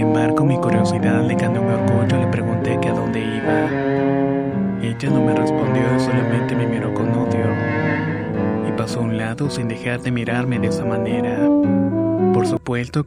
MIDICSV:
0, 0, Header, 1, 4, 480
1, 0, Start_track
1, 0, Tempo, 546946
1, 605, Time_signature, 4, 2, 24, 8
1, 11032, End_track
2, 0, Start_track
2, 0, Title_t, "Nylon-string guitar"
2, 0, Program_c, 0, 24
2, 0, Note_on_c, 0, 51, 69
2, 0, Note_on_c, 0, 54, 51
2, 0, Note_on_c, 0, 60, 57
2, 0, Note_on_c, 0, 65, 53
2, 569, Note_off_c, 0, 54, 0
2, 571, Note_off_c, 0, 60, 0
2, 574, Note_off_c, 0, 65, 0
2, 578, Note_off_c, 0, 51, 0
2, 606, Note_on_c, 0, 44, 68
2, 609, Note_on_c, 0, 55, 51
2, 609, Note_on_c, 0, 60, 56
2, 614, Note_on_c, 0, 65, 60
2, 746, Note_off_c, 0, 55, 0
2, 748, Note_off_c, 0, 60, 0
2, 748, Note_off_c, 0, 65, 0
2, 849, Note_on_c, 0, 55, 55
2, 851, Note_on_c, 0, 60, 58
2, 854, Note_on_c, 0, 65, 75
2, 1048, Note_off_c, 0, 55, 0
2, 1049, Note_off_c, 0, 60, 0
2, 1050, Note_off_c, 0, 65, 0
2, 1094, Note_on_c, 0, 55, 50
2, 1098, Note_on_c, 0, 60, 54
2, 1104, Note_on_c, 0, 65, 58
2, 1530, Note_off_c, 0, 55, 0
2, 1533, Note_off_c, 0, 60, 0
2, 1534, Note_off_c, 0, 65, 0
2, 1540, Note_off_c, 0, 44, 0
2, 1566, Note_on_c, 0, 44, 67
2, 1572, Note_on_c, 0, 55, 54
2, 1572, Note_on_c, 0, 60, 60
2, 1574, Note_on_c, 0, 65, 61
2, 2043, Note_off_c, 0, 60, 0
2, 2044, Note_off_c, 0, 55, 0
2, 2045, Note_off_c, 0, 65, 0
2, 2289, Note_on_c, 0, 61, 65
2, 2292, Note_on_c, 0, 68, 58
2, 2297, Note_on_c, 0, 72, 59
2, 2501, Note_off_c, 0, 44, 0
2, 2521, Note_on_c, 0, 58, 64
2, 2967, Note_off_c, 0, 61, 0
2, 2968, Note_off_c, 0, 68, 0
2, 2971, Note_off_c, 0, 72, 0
2, 3001, Note_on_c, 0, 61, 53
2, 3005, Note_on_c, 0, 68, 53
2, 3010, Note_on_c, 0, 72, 65
2, 3203, Note_off_c, 0, 61, 0
2, 3206, Note_off_c, 0, 68, 0
2, 3206, Note_off_c, 0, 72, 0
2, 3242, Note_on_c, 0, 61, 49
2, 3247, Note_on_c, 0, 68, 58
2, 3250, Note_on_c, 0, 72, 56
2, 3457, Note_off_c, 0, 58, 0
2, 3479, Note_on_c, 0, 53, 62
2, 3923, Note_off_c, 0, 61, 0
2, 3925, Note_off_c, 0, 68, 0
2, 3927, Note_off_c, 0, 72, 0
2, 3936, Note_off_c, 0, 53, 0
2, 3960, Note_on_c, 0, 55, 51
2, 3968, Note_on_c, 0, 61, 50
2, 3972, Note_on_c, 0, 64, 49
2, 4283, Note_off_c, 0, 55, 0
2, 4287, Note_off_c, 0, 61, 0
2, 4289, Note_off_c, 0, 64, 0
2, 4441, Note_on_c, 0, 56, 70
2, 4444, Note_on_c, 0, 60, 49
2, 4445, Note_on_c, 0, 67, 53
2, 4450, Note_on_c, 0, 70, 63
2, 4643, Note_off_c, 0, 60, 0
2, 4645, Note_off_c, 0, 67, 0
2, 4646, Note_off_c, 0, 70, 0
2, 4678, Note_on_c, 0, 60, 61
2, 4683, Note_on_c, 0, 67, 59
2, 4687, Note_on_c, 0, 70, 63
2, 4881, Note_off_c, 0, 60, 0
2, 4882, Note_off_c, 0, 67, 0
2, 4886, Note_off_c, 0, 70, 0
2, 4926, Note_on_c, 0, 60, 54
2, 4930, Note_on_c, 0, 67, 55
2, 4938, Note_on_c, 0, 70, 61
2, 5365, Note_off_c, 0, 60, 0
2, 5366, Note_off_c, 0, 67, 0
2, 5371, Note_off_c, 0, 70, 0
2, 5377, Note_off_c, 0, 56, 0
2, 5409, Note_on_c, 0, 51, 68
2, 5412, Note_on_c, 0, 60, 53
2, 5418, Note_on_c, 0, 67, 51
2, 5420, Note_on_c, 0, 70, 59
2, 5883, Note_off_c, 0, 60, 0
2, 5884, Note_off_c, 0, 67, 0
2, 5887, Note_off_c, 0, 70, 0
2, 6125, Note_on_c, 0, 53, 62
2, 6127, Note_on_c, 0, 58, 62
2, 6129, Note_on_c, 0, 60, 65
2, 6342, Note_off_c, 0, 51, 0
2, 6367, Note_on_c, 0, 44, 72
2, 6805, Note_off_c, 0, 53, 0
2, 6805, Note_off_c, 0, 58, 0
2, 6806, Note_off_c, 0, 60, 0
2, 6843, Note_on_c, 0, 53, 56
2, 6851, Note_on_c, 0, 58, 53
2, 6851, Note_on_c, 0, 60, 66
2, 7044, Note_off_c, 0, 53, 0
2, 7046, Note_off_c, 0, 58, 0
2, 7048, Note_off_c, 0, 60, 0
2, 7081, Note_on_c, 0, 53, 59
2, 7084, Note_on_c, 0, 59, 55
2, 7092, Note_on_c, 0, 64, 60
2, 7300, Note_off_c, 0, 44, 0
2, 7316, Note_on_c, 0, 43, 67
2, 7763, Note_off_c, 0, 53, 0
2, 7765, Note_off_c, 0, 59, 0
2, 7767, Note_off_c, 0, 64, 0
2, 7802, Note_on_c, 0, 53, 50
2, 7809, Note_on_c, 0, 59, 50
2, 7812, Note_on_c, 0, 64, 58
2, 8124, Note_off_c, 0, 53, 0
2, 8128, Note_off_c, 0, 59, 0
2, 8128, Note_off_c, 0, 64, 0
2, 8255, Note_off_c, 0, 43, 0
2, 8284, Note_on_c, 0, 48, 64
2, 8284, Note_on_c, 0, 54, 55
2, 8289, Note_on_c, 0, 59, 45
2, 8294, Note_on_c, 0, 64, 54
2, 8964, Note_off_c, 0, 54, 0
2, 8967, Note_off_c, 0, 59, 0
2, 8968, Note_off_c, 0, 64, 0
2, 9005, Note_on_c, 0, 54, 50
2, 9010, Note_on_c, 0, 59, 53
2, 9014, Note_on_c, 0, 64, 58
2, 9219, Note_off_c, 0, 48, 0
2, 9246, Note_on_c, 0, 43, 71
2, 9685, Note_off_c, 0, 54, 0
2, 9688, Note_off_c, 0, 59, 0
2, 9689, Note_off_c, 0, 64, 0
2, 9733, Note_on_c, 0, 54, 48
2, 9739, Note_on_c, 0, 59, 50
2, 9746, Note_on_c, 0, 64, 57
2, 10036, Note_off_c, 0, 54, 0
2, 10040, Note_off_c, 0, 59, 0
2, 10041, Note_off_c, 0, 64, 0
2, 10180, Note_off_c, 0, 43, 0
2, 10207, Note_on_c, 0, 45, 64
2, 10210, Note_on_c, 0, 55, 52
2, 10214, Note_on_c, 0, 61, 51
2, 10215, Note_on_c, 0, 66, 58
2, 10648, Note_off_c, 0, 55, 0
2, 10650, Note_off_c, 0, 61, 0
2, 10650, Note_off_c, 0, 66, 0
2, 10682, Note_on_c, 0, 55, 50
2, 10687, Note_on_c, 0, 61, 52
2, 10689, Note_on_c, 0, 66, 56
2, 11032, Note_off_c, 0, 45, 0
2, 11032, Note_off_c, 0, 55, 0
2, 11032, Note_off_c, 0, 61, 0
2, 11032, Note_off_c, 0, 66, 0
2, 11032, End_track
3, 0, Start_track
3, 0, Title_t, "French horn"
3, 0, Program_c, 1, 60
3, 0, Note_on_c, 1, 51, 100
3, 408, Note_on_c, 1, 53, 104
3, 421, Note_off_c, 1, 51, 0
3, 866, Note_off_c, 1, 53, 0
3, 881, Note_on_c, 1, 51, 85
3, 1125, Note_on_c, 1, 53, 89
3, 1139, Note_off_c, 1, 51, 0
3, 1352, Note_on_c, 1, 55, 104
3, 1366, Note_off_c, 1, 53, 0
3, 1818, Note_off_c, 1, 55, 0
3, 1827, Note_on_c, 1, 53, 93
3, 2039, Note_off_c, 1, 53, 0
3, 2078, Note_on_c, 1, 53, 82
3, 2285, Note_off_c, 1, 53, 0
3, 2311, Note_on_c, 1, 53, 96
3, 2746, Note_off_c, 1, 53, 0
3, 3010, Note_on_c, 1, 51, 103
3, 3224, Note_off_c, 1, 51, 0
3, 3229, Note_on_c, 1, 49, 98
3, 4160, Note_off_c, 1, 49, 0
3, 4455, Note_on_c, 1, 51, 102
3, 4946, Note_on_c, 1, 48, 103
3, 4959, Note_off_c, 1, 51, 0
3, 5443, Note_on_c, 1, 46, 90
3, 5456, Note_off_c, 1, 48, 0
3, 5602, Note_off_c, 1, 46, 0
3, 5607, Note_on_c, 1, 48, 63
3, 5699, Note_on_c, 1, 46, 88
3, 5712, Note_off_c, 1, 48, 0
3, 5937, Note_on_c, 1, 44, 82
3, 5950, Note_off_c, 1, 46, 0
3, 6171, Note_on_c, 1, 46, 102
3, 6184, Note_off_c, 1, 44, 0
3, 6626, Note_off_c, 1, 46, 0
3, 6633, Note_on_c, 1, 46, 78
3, 6841, Note_off_c, 1, 46, 0
3, 6866, Note_on_c, 1, 46, 75
3, 6968, Note_off_c, 1, 46, 0
3, 7098, Note_on_c, 1, 45, 78
3, 8015, Note_off_c, 1, 45, 0
3, 9276, Note_on_c, 1, 52, 68
3, 9483, Note_off_c, 1, 52, 0
3, 9495, Note_on_c, 1, 55, 84
3, 9740, Note_on_c, 1, 59, 72
3, 9753, Note_off_c, 1, 55, 0
3, 9971, Note_off_c, 1, 59, 0
3, 9976, Note_on_c, 1, 62, 99
3, 10220, Note_on_c, 1, 61, 77
3, 10233, Note_off_c, 1, 62, 0
3, 10451, Note_off_c, 1, 61, 0
3, 10456, Note_on_c, 1, 64, 90
3, 10697, Note_on_c, 1, 66, 97
3, 10710, Note_off_c, 1, 64, 0
3, 10943, Note_on_c, 1, 64, 86
3, 10956, Note_off_c, 1, 66, 0
3, 11032, Note_off_c, 1, 64, 0
3, 11032, End_track
4, 0, Start_track
4, 0, Title_t, "Cello"
4, 0, Program_c, 2, 42
4, 595, Note_on_c, 2, 48, 98
4, 2522, Note_on_c, 2, 49, 106
4, 2535, Note_off_c, 2, 48, 0
4, 3953, Note_on_c, 2, 46, 90
4, 3966, Note_off_c, 2, 49, 0
4, 4452, Note_on_c, 2, 48, 113
4, 4466, Note_off_c, 2, 46, 0
4, 6368, Note_on_c, 2, 51, 122
4, 6381, Note_off_c, 2, 48, 0
4, 7324, Note_off_c, 2, 51, 0
4, 7331, Note_on_c, 2, 50, 85
4, 8011, Note_off_c, 2, 50, 0
4, 11032, End_track
0, 0, End_of_file